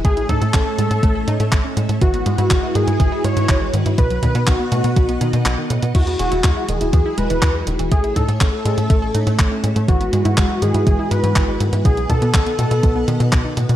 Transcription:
<<
  \new Staff \with { instrumentName = "Analog synth lead" } { \time 4/4 \key e \major \tempo 4 = 122 gis'8 a'8 a'2~ a'8 r8 | fis'8 fis'4 gis'8 gis'8 cis''4 r8 | b'8 b'8 fis'2~ fis'8 r8 | fis'8 fis'4 gis'8 gis'8 b'4 r8 |
gis'8 a'8 a'2~ a'8 r8 | fis'8 fis'4 gis'8 gis'8 b'4 r8 | gis'8 a'8 a'2~ a'8 r8 | }
  \new Staff \with { instrumentName = "String machine" } { \time 4/4 \key e \major <a a' cis'' e''>1 | <gis e' fis' b'>1 | <b dis'' fis''>1 | <e' fis' gis'>1 |
<a a' cis'' e''>1 | <gis e' fis' b'>1 | <b dis'' fis''>1 | }
  \new Staff \with { instrumentName = "Synth arpeggio sound" } { \clef bass \time 4/4 \key e \major a16 e'16 dis'16 a'16 cis'16 a'16 gis16 a'16 a16 a'16 dis'16 a16 a16 cis'16 gis16 a'16 | e16 b16 gis16 e'16 gis16 e'16 dis16 e'16 e16 e'16 gis16 e16 e16 gis16 dis16 e'16 | b,16 fis16 dis16 b16 dis16 b16 a,16 b16 b,16 b16 dis16 b,16 b,16 dis16 a,16 b16 | e16 b16 gis16 e'16 gis16 e'16 dis16 e'16 e16 e'16 gis16 e16 e16 gis16 dis16 e16 |
a16 e'16 dis'16 a'16 cis'16 a'16 gis16 a'16 a16 a'16 dis'16 a16 a16 cis'16 gis16 a16 | e16 b16 gis16 e'16 gis16 e'16 dis16 e'16 e16 e'16 gis16 e16 e16 gis16 dis16 e16 | b,16 fis16 dis16 b16 dis16 b16 a,16 b16 b,16 b16 dis16 b,16 b,16 dis16 a,16 b,16 | }
  \new Staff \with { instrumentName = "Analog synth bass" } { \clef bass \time 4/4 \key e \major a,,8 a,16 a,16 a,,16 r16 a,16 a,16 a,,8 a,16 a,16 a,,16 r16 a,16 a,16 | gis,,8 gis,16 gis,16 gis,,16 r16 gis,16 gis,16 gis,,16 r16 gis,16 gis,16 gis,,8 gis,16 gis,16 | b,,8 b,16 b,16 b,,16 r16 b,16 b,16 b,,8 b,16 b,16 b,,16 r16 b,16 b,16 | e,8 e,,16 e,,16 e,16 r16 e,,16 e,,16 e,16 r16 e,,16 e,,16 e,8 e,,16 e,,16 |
a,,8 a,16 a,16 a,,16 r16 a,16 a,16 a,,8 a,16 a,16 a,,16 r16 a,16 a,16 | gis,,8 gis,16 gis,16 gis,,16 r16 gis,16 gis,16 gis,,16 r16 gis,16 gis,16 gis,,8 gis,16 gis,16 | b,,8 b,16 b,16 b,,16 r16 b,16 b,16 b,,8 b,16 b,16 b,,16 r16 b,16 b,16 | }
  \new DrumStaff \with { instrumentName = "Drums" } \drummode { \time 4/4 <hh bd>16 hh16 <hh bd>16 hh16 <hc hh bd>8 hh16 hh16 <hh bd>8 hh16 hh16 <hc hh bd>8 hh16 hh16 | <hh bd>16 hh16 hh16 hh16 <hc hh bd>8 hh16 hh16 <hh bd>8 hh16 hh16 <hc hh bd>8 hh16 hh16 | <hh bd>16 hh16 <hh bd>16 hh16 <hc hh bd>8 hh16 hh16 <hh bd>16 hh16 hh16 hh16 <hc hh>8 hh16 hh16 | <cymc hh bd>16 hh16 hh16 hh16 <hc hh bd>8 hh16 hh16 <hh bd>8 hh16 hh16 <hc hh bd>8 hh16 hh16 |
<hh bd>16 hh16 <hh bd>16 hh16 <hc hh bd>8 hh16 hh16 <hh bd>8 hh16 hh16 <hc hh bd>8 hh16 hh16 | <hh bd>16 hh16 hh16 hh16 <hc hh bd>8 hh16 hh16 <hh bd>8 hh16 hh16 <hc hh bd>8 hh16 hh16 | <hh bd>16 hh16 <hh bd>16 hh16 <hc hh bd>16 hh16 hh16 hh16 <hh bd>8 hh16 hh16 <hc hh bd>8 hh16 hh16 | }
>>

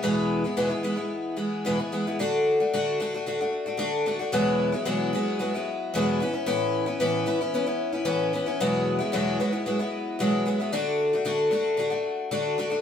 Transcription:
\new Staff \with { instrumentName = "Twelve-string acoustic guitar" } { \time 4/4 \key e \major \tempo 4 = 112 <e, b, e gis b e'>8. <e gis b e'>16 <e, b, e gis b e'>16 <e gis b e'>16 <e gis b e'>16 <e gis b e'>8. <e gis b e'>8 <e, b, e gis b e'>16 <e gis b e'>16 <e gis b e'>16 <e gis b e'>16 | \key d \lydian <d a d' fis'>8. <a d' fis'>16 <d a d' fis'>8 <d a d' fis'>16 <a d' fis'>16 <d a d' fis'>16 <a d' fis'>8 <a d' fis'>16 <d a d' fis'>8 <d a d' fis'>16 <a d' fis'>16 | <e, b, fis gis b e'>8. <fis gis b e'>16 <e, b, fis gis b e'>8 <fis gis b e'>8 <fis gis b e'>16 <fis gis b e'>8. <e, b, fis gis b e'>8 <e b cis' e'>16 <b cis' e'>16 | <a, e b cis' e'>8. <b cis' e'>16 <a, e b cis' e'>8 <e b cis' e'>16 <b cis' e'>16 <e b cis' e'>16 <b cis' e'>8 <b cis' e'>16 <a, e b cis' e'>8 <e b cis' e'>16 <b cis' e'>16 |
<e, b, fis gis b e'>8. <fis gis b e'>16 <e, b, fis gis b e'>8 <fis gis b e'>16 <fis gis b e'>16 <fis gis b e'>16 <fis gis b e'>8. <e, b, fis gis b e'>8 <fis gis b e'>16 <fis gis b e'>16 | <d a d' fis'>8. <a d' fis'>16 <d a d' fis'>8 <d a d' fis'>8 <d a d' fis'>16 <a d' fis'>8. <d a d' fis'>8 <d a d' fis'>16 <a d' fis'>16 | }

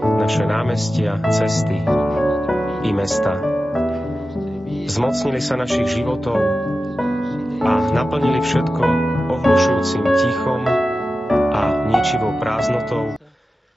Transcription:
<<
  \new Staff \with { instrumentName = "Grand piano" } { \time 3/4 \key e \dorian \tempo 4 = 96 << { a'2 e''4 | d''8 cis''8 b'4 cis''8 d''8 | e''2 e''4 | d''4 cis''4 b'4 |
a'4 a'4 b'4 | cis''4 cis''4 e''4 | d''8 e''8 fis''4 e''4 | } \\ { <d' e'>2 a'4 | <fis' a'>4 fis'4. r8 | <g' b'>2~ <g' b'>8 r8 | g'4. r4. |
cis'4. r4. | a'4. r4. | fis'4. r4. | } >> }
  \new Staff \with { instrumentName = "Grand piano" } { \clef bass \time 3/4 \key e \dorian a,8 e8 a,8 e8 a,8 e8 | d,8 d8 fis8 d8 a8 d8 | e,8 d8 g8 d8 b8 d8 | e,8 d8 g8 d8 b8 d8 |
e,8 e8 cis8 e8 e,8 e8 | fis,8 a8 cis'8 a8 fis'8 a8 | d,8 d8 fis8 d8 a8 d8 | }
>>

